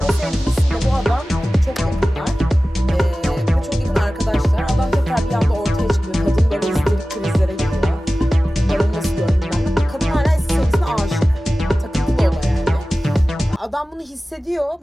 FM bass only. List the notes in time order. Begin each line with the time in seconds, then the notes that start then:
0.00 E1
0.33 G1
0.47 B1
0.71 D1
0.82 B1
0.95 E1
1.30 E1
1.54 E1
1.79 E1
1.92 E1
2.27 G1
2.40 B1
2.64 D1
2.75 B1
2.89 E1
3.24 E1
3.48 E1
3.72 E1
3.85 E1
4.20 G1
4.34 B1
4.58 D1
4.69 B1
4.82 E1
5.17 E1
5.41 E1
5.66 E1
5.79 E1
6.14 G1
6.27 B1
6.38 E2
6.76 B1
7.35 E1
7.59 E1
7.72 E1
8.08 G1
8.21 B1
8.45 D1
8.56 B1
8.69 E1
9.04 E1
9.28 E1
9.53 E1
9.66 E1
10.01 G1
10.14 B1
10.39 D1
10.49 B1
10.63 E1
10.98 E1
11.22 E1
11.46 E1
11.60 E1
11.95 G1
12.08 B1
12.32 D1
12.43 B1
12.56 E1
12.91 E1
13.16 E1
13.40 E1